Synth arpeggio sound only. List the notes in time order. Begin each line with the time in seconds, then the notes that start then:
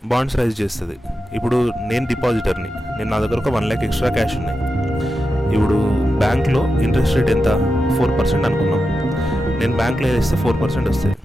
0.18 C2
0.32 C2
0.46 G2
0.61 D#2
0.75 C3
0.89 C2
1.04 C2
1.18 G2
1.32 D#2
1.46 C3
1.61 C2
1.75 C2
1.90 G2
2.04 D#2
2.18 C3
2.32 C2
2.47 C2
2.61 G2
2.75 D#2
2.89 C3
3.04 C2
3.18 C2
3.32 G2
3.46 D#2
3.61 C3
3.75 C2
3.89 C2
4.03 G2
4.18 D#2
4.32 C3
4.46 C2
4.61 C2
4.75 G2
4.89 D#2
5.03 C3
5.18 C2
5.32 C2
5.46 G2
5.61 D#2
5.75 C3
5.89 C2
6.04 C2
6.18 G2
6.32 D#2
6.46 C3
6.61 C2
6.75 C2
6.89 G2
7.03 D#2
7.18 C3
7.32 C2
7.46 C2
7.60 G2
7.75 D#2
7.89 C3
8.03 C2
8.18 C2
8.32 G2
8.46 C3
8.60 G2
8.75 G2
8.89 C2
9.03 C3
9.18 D#2
9.32 C2
9.46 C2
9.61 G2
9.75 D#2
9.89 C3
10.04 C2
10.18 C2
10.32 G2
10.47 D#2
10.61 C3
10.75 C2
10.89 C2
11.04 G2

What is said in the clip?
బాండ్స్ రైజ్ చేస్తుంది. ఇప్పుడు నేను డిపాజిటర్ని నేను నా దగ్గర ఒక వన్ ల్యాక్ ఎక్స్ట్రా క్యాష్ ఉన్నాయి. ఇప్పుడు బ్యాంక్లో ఇంట్రెస్ట్ రేట్ ఎంత? ఫోర్ పర్సెంట్ అనుకున్నాం. నేను బ్యాంక్లో వేస్తే ఫోర్ పర్సెంట్ వస్తాయి.